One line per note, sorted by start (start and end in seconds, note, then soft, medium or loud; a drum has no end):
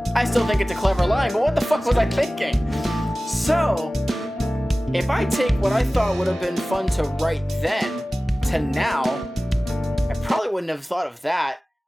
0.00 2.00 E3 medium
0.00 0.22 A#3 medium
0.00 0.23 D4 medium
0.00 0.24 E4 medium
0.00 0.32 A4 medium
0.00 0.40 F5 medium
0.05 0.45 A#1 medium
0.05 closed hi-hat medium
0.22 0.85 A#3 medium
0.22 0.86 D4 medium
0.22 0.86 E4 medium
0.22 0.30 G4 medium
0.32 0.90 A4 medium
0.36 0.51 A#3 medium
0.36 0.52 E4 medium
0.36 0.52 A4 medium
0.36 0.52 D5 medium
0.36 0.83 A5 medium
0.36 snare medium
0.36 closed hi-hat medium
0.54 kick medium
0.54 closed hi-hat soft
0.68 open hi-hat medium
0.85 kick medium
0.97 1.24 C2 medium
0.97 1.75 A#3 medium
0.97 1.75 D4 medium
0.97 1.07 D#4 medium
0.97 1.77 A#4 medium
0.97 1.63 D5 loud
0.97 kick loud
0.97 closed hi-hat medium
1.07 1.79 E4 medium
1.29 closed hi-hat medium
1.47 1.58 A#1 medium
1.60 1.75 A#3 medium
1.60 1.75 E4 medium
1.60 1.76 A4 medium
1.60 1.76 D5 medium
1.60 2.19 E5 loud
1.60 snare loud
1.60 closed hi-hat medium
1.91 2.17 A#1 medium
1.91 2.54 A#3 medium
1.91 2.55 D4 medium
1.91 2.00 D#4 medium
1.91 2.56 G4 medium
1.91 kick medium
1.91 closed hi-hat medium
2.00 2.59 E3 medium
2.23 2.81 F5 medium
2.23 closed hi-hat medium
2.53 2.79 D2 medium
2.53 kick medium
2.53 closed hi-hat medium
2.68 3.32 A#3 medium
2.68 3.33 D4 medium
2.68 2.77 D#4 soft
2.68 snare soft
2.72 3.34 A4 medium
2.77 3.37 E4 medium
2.84 3.10 A1 loud
2.84 2.99 A#3 medium
2.84 2.99 E4 medium
2.84 2.99 A4 medium
2.84 3.00 D5 medium
2.84 3.30 A5 loud
2.84 snare medium
2.84 closed hi-hat medium
3.15 open hi-hat medium
3.33 3.44 A#1 medium
3.44 3.72 C2 loud
3.44 4.22 A#3 medium
3.44 4.23 D4 medium
3.44 4.23 E4 medium
3.44 closed hi-hat medium
3.48 4.24 A4 medium
3.48 4.11 D5 medium
3.77 closed hi-hat medium
3.95 4.06 C2 medium
3.95 closed hi-hat medium
4.08 4.23 A#3 medium
4.08 4.23 E4 medium
4.08 4.23 A4 medium
4.08 4.24 D5 medium
4.08 4.35 E5 medium
4.08 snare loud
4.08 closed hi-hat medium
4.35 5.02 A#3 medium
4.35 5.02 D4 medium
4.35 4.41 F5 medium
4.40 4.65 C2 medium
4.40 5.03 E4 medium
4.40 5.04 A4 medium
4.40 5.30 E5 medium
4.40 closed hi-hat medium
4.70 kick medium
4.70 closed hi-hat medium
4.87 4.99 C3 medium
5.01 5.15 C2 medium
5.01 closed hi-hat medium
5.17 5.30 D2 medium
5.17 5.81 A#3 medium
5.17 5.81 D4 medium
5.17 5.82 E4 medium
5.17 5.83 A4 medium
5.32 5.47 A#3 medium
5.32 5.47 E4 medium
5.32 5.47 A4 medium
5.32 5.48 D5 medium
5.32 6.22 E5 medium
5.32 muted fingered electric bass stroke soft
5.32 snare medium
5.32 closed hi-hat medium
5.49 5.61 C2 medium
5.49 kick medium
5.63 5.90 C3 medium
5.63 open hi-hat medium
5.80 kick medium
5.90 6.20 C4 medium
5.90 6.20 E4 medium
5.90 5.96 C#5 medium
5.95 6.34 F2 loud
5.95 6.21 G4 medium
5.95 6.22 A4 medium
5.95 6.28 D5 medium
5.95 kick loud
5.95 crash medium
6.24 6.88 E3 medium
6.24 6.87 C4 medium
6.24 6.88 G4 soft
6.24 6.89 C5 medium
6.24 6.58 E5 medium
6.24 closed hi-hat medium
6.43 muted fingered electric bass stroke soft
6.43 closed hi-hat medium
6.56 6.71 A3 medium
6.56 6.71 E4 medium
6.56 6.72 G4 medium
6.56 6.72 C5 medium
6.56 7.15 F5 medium
6.56 7.15 C6 soft
6.56 snare loud
6.56 closed hi-hat medium
6.74 muted fingered electric bass stroke soft
6.74 closed hi-hat soft
6.86 7.63 G1 medium
6.86 7.88 B3 medium
6.86 7.89 D4 medium
6.86 7.90 F4 soft
6.86 7.90 A4 medium
6.86 kick loud
6.86 closed hi-hat medium
7.04 closed hi-hat soft
7.18 7.48 D5 medium
7.18 closed hi-hat medium
7.49 8.13 D5 medium
7.49 closed hi-hat medium
7.67 snare soft
7.67 closed hi-hat soft
7.80 7.95 B3 medium
7.80 7.96 F4 medium
7.80 7.96 A4 medium
7.80 7.96 D5 medium
7.80 snare medium
7.80 closed hi-hat medium
7.98 closed hi-hat soft
8.12 8.38 C2 medium
8.12 8.76 F#5 medium
8.12 closed hi-hat medium
8.29 kick medium
8.29 closed hi-hat soft
8.41 8.82 D2 medium
8.41 8.68 A#3 medium
8.41 8.69 C4 medium
8.41 8.69 F#4 medium
8.41 8.70 A4 medium
8.41 kick loud
8.41 closed hi-hat medium
8.73 9.64 A#3 medium
8.73 9.67 C4 medium
8.73 9.68 F#4 medium
8.73 9.69 A#4 medium
8.73 9.39 E5 loud
8.73 closed hi-hat medium
8.91 muted fingered electric bass stroke soft
8.91 closed hi-hat medium
9.04 9.20 C4 medium
9.04 9.20 F#4 medium
9.04 9.20 A#4 medium
9.04 9.20 D5 medium
9.04 snare loud
9.04 closed hi-hat medium
9.22 muted fingered electric bass stroke soft
9.36 9.62 A#1 loud
9.36 9.67 D5 medium
9.36 closed hi-hat medium
9.51 kick loud
9.51 closed hi-hat medium
9.65 9.93 G1 medium
9.65 10.39 A#3 medium
9.65 10.39 D4 medium
9.65 10.39 F4 medium
9.65 10.39 D5 medium
9.65 closed hi-hat medium
9.70 10.39 A4 medium
9.84 closed hi-hat soft
9.98 10.24 E1 medium
9.98 10.39 D6 medium
9.98 kick medium
9.98 closed hi-hat medium
10.15 closed hi-hat medium
10.29 10.39 A#3 medium
10.29 10.39 F4 medium
10.29 10.39 A4 medium
10.29 10.39 D5 medium
10.29 snare medium
10.29 closed hi-hat medium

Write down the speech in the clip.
I still think it's a clever line, but what the fuck was I thinking? So, if I take what I thought would have been fun to write then to now, I probably wouldn't have thought of that,